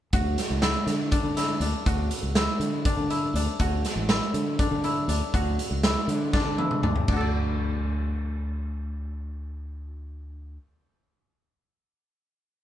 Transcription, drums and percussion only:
0.13 kick, closed hi-hat
0.38 snare, closed hi-hat
0.62 snare, closed hi-hat
0.88 snare, closed hi-hat
1.12 kick, closed hi-hat
1.37 snare, closed hi-hat
1.61 closed hi-hat
1.86 kick, closed hi-hat
2.11 closed hi-hat
2.35 snare, closed hi-hat
2.61 closed hi-hat
2.85 kick, closed hi-hat
3.10 closed hi-hat
3.36 closed hi-hat
3.59 kick, closed hi-hat
3.85 snare, closed hi-hat
4.09 snare, closed hi-hat
4.34 closed hi-hat
4.59 kick, closed hi-hat
4.84 closed hi-hat
5.09 closed hi-hat
5.34 kick, closed hi-hat
5.59 closed hi-hat
5.83 snare, closed hi-hat
6.09 closed hi-hat
6.33 kick, snare
6.59 high tom
6.71 mid tom
6.83 mid tom
6.96 floor tom
7.08 kick, crash

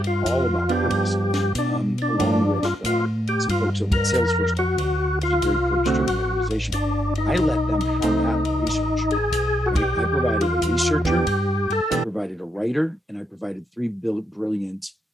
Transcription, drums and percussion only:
0.04 ride
0.26 kick, hi-hat pedal, ride
0.69 ride
0.90 kick, ride
1.34 snare, ride
1.55 kick, hi-hat pedal, ride
1.98 ride
2.19 kick, ride
2.63 snare, ride
2.84 kick, hi-hat pedal, ride
3.27 ride
3.49 kick, ride
3.92 kick, ride
4.14 hi-hat pedal
4.57 ride
4.78 kick, ride
5.21 ride
5.42 kick, hi-hat pedal, ride
5.86 ride
6.07 kick, ride
6.51 ride
6.72 kick, hi-hat pedal, ride
7.15 ride
7.37 kick, ride
7.81 ride
8.02 kick, hi-hat pedal, ride
8.45 ride
8.67 kick, ride
9.11 ride
9.32 kick, hi-hat pedal, ride
9.75 kick, ride
10.41 ride
10.62 kick, hi-hat pedal, ride
11.05 kick, ride
11.27 kick, ride
11.70 ride
11.92 kick, hi-hat pedal, ride

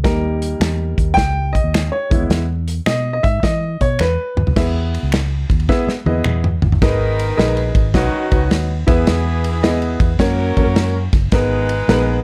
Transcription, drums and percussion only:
0.04 kick, snare, closed hi-hat
0.42 closed hi-hat
0.61 finger snap, snare, closed hi-hat
0.98 kick, closed hi-hat
1.17 kick, snare, closed hi-hat
1.55 kick, closed hi-hat
1.74 finger snap, snare, closed hi-hat
2.11 kick, closed hi-hat
2.30 snare, closed hi-hat
2.68 closed hi-hat
2.86 finger snap, snare, closed hi-hat
3.24 kick, closed hi-hat
3.43 kick, snare, closed hi-hat
3.81 kick, closed hi-hat
3.99 finger snap, snare
4.37 mid tom
4.47 floor tom
4.56 kick, snare, crash
4.94 ride
5.12 finger snap, snare, ride
5.50 kick, ride
5.60 ride
5.69 kick, snare
5.89 snare
6.06 high tom
6.24 finger snap, mid tom
6.44 mid tom
6.62 floor tom
6.72 floor tom
6.82 kick, snare, ride
7.19 ride
7.39 snare, ride
7.57 ride
7.75 kick, ride
7.94 kick, snare, ride
8.32 kick, ride
8.51 snare, ride
8.88 kick, snare, ride
9.07 snare, ride
9.44 ride
9.64 snare, ride
9.82 ride
10.00 kick, ride
10.19 kick, snare, ride
10.57 kick, ride
10.76 snare, ride
11.13 kick, snare, ride
11.32 kick, snare, ride
11.69 ride
11.89 snare, ride

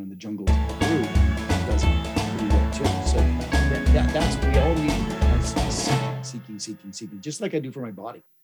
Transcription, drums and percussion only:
0.47 kick, ride
0.69 ride
0.82 snare, ride
1.03 ride
1.15 kick, snare, ride
1.37 snare, ride
1.50 snare, ride
1.71 kick, ride
1.83 kick, ride
2.04 snare, ride
2.16 snare, ride
2.38 ride
2.50 kick, snare, ride
2.72 ride
2.84 snare, ride
3.06 kick, snare, ride
3.18 kick, ride
3.41 snare, ride
3.53 snare, ride
3.75 ride
3.86 kick, snare, ride
4.09 snare, ride
4.20 snare, ride
4.42 kick, ride
4.54 kick, ride
4.76 snare, ride
4.88 snare, ride
5.10 ride
5.22 kick, ride
5.44 ride
5.56 snare, ride
5.78 snare
5.87 snare
5.90 snare, floor tom, splash

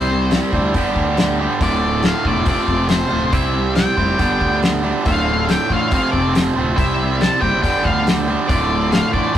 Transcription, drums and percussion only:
0.31 snare, open hi-hat
0.53 kick
0.74 kick, open hi-hat
0.96 kick
1.17 snare, open hi-hat
1.61 kick, open hi-hat
2.03 snare, open hi-hat
2.25 kick
2.46 kick, open hi-hat
2.68 kick
2.89 snare, open hi-hat
3.33 kick, open hi-hat
3.75 snare, open hi-hat
3.98 kick
4.19 kick, open hi-hat
4.41 kick
4.63 snare, open hi-hat
5.05 kick, open hi-hat
5.49 snare, open hi-hat
5.70 kick
5.91 kick, open hi-hat
6.13 kick
6.35 snare, open hi-hat
6.78 kick, open hi-hat
7.21 snare, open hi-hat
7.42 kick
7.64 kick, open hi-hat
7.85 kick
8.07 snare, open hi-hat
8.49 kick, open hi-hat
8.92 snare, open hi-hat
9.14 kick

